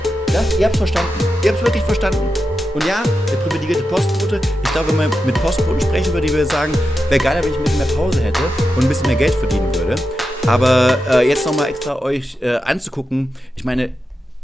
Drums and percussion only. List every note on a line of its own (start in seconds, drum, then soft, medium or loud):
0.05 closed hi-hat medium
0.28 open hi-hat medium
0.51 closed hi-hat medium
0.74 closed hi-hat medium
0.97 clap loud
0.97 closed hi-hat medium
1.20 closed hi-hat medium
1.43 closed hi-hat medium
1.66 cross-stick medium
1.66 closed hi-hat medium
1.89 closed hi-hat medium
2.12 closed hi-hat medium
2.35 closed hi-hat medium
2.59 closed hi-hat medium
2.81 clap loud
2.81 closed hi-hat medium
3.05 closed hi-hat medium
3.28 closed hi-hat medium
3.51 cross-stick medium
3.51 closed hi-hat medium
3.74 closed hi-hat medium
3.97 closed hi-hat soft
3.97 open hi-hat medium
4.03 closed hi-hat medium
4.09 closed hi-hat medium
4.15 closed hi-hat medium
4.20 closed hi-hat medium
4.43 closed hi-hat medium
4.66 clap loud
4.66 closed hi-hat medium
4.89 closed hi-hat medium
5.12 cross-stick medium
5.12 closed hi-hat medium
5.35 cross-stick medium
5.35 closed hi-hat soft
5.48 closed hi-hat medium
5.58 closed hi-hat medium
5.82 closed hi-hat medium
6.05 closed hi-hat medium
6.28 closed hi-hat medium
6.51 clap loud
6.51 closed hi-hat medium
6.74 closed hi-hat medium
6.97 closed hi-hat medium
7.20 cross-stick medium
7.20 closed hi-hat medium
7.43 closed hi-hat medium
7.66 open hi-hat medium
7.89 closed hi-hat medium
8.12 closed hi-hat medium
8.35 clap loud
8.35 closed hi-hat medium
8.58 closed hi-hat medium
8.81 closed hi-hat medium
9.04 cross-stick medium
9.04 closed hi-hat medium
9.28 closed hi-hat medium
9.51 closed hi-hat medium
9.74 closed hi-hat medium
9.97 closed hi-hat medium
10.20 clap loud
10.20 closed hi-hat medium
10.43 closed hi-hat medium
10.66 closed hi-hat medium
10.89 cross-stick medium
10.89 closed hi-hat medium
11.12 closed hi-hat medium
11.35 closed hi-hat soft
11.35 open hi-hat medium
11.41 closed hi-hat medium
11.48 closed hi-hat medium
11.53 closed hi-hat medium
11.58 closed hi-hat medium
11.82 closed hi-hat medium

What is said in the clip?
das, ihr habt es verstanden. Ihr habt es wirklich verstanden. Und ja, der privilegierte Postbote, ich glaube, wenn man mit Postboten sprechen würde, die würde sagen, wäre geiler, wenn ich ein bisschen mehr Pause hätte und ein bisschen mehr Geld verdienen würde. Aber äh, jetzt nochmal extra euch äh, anzugucken, ich meine,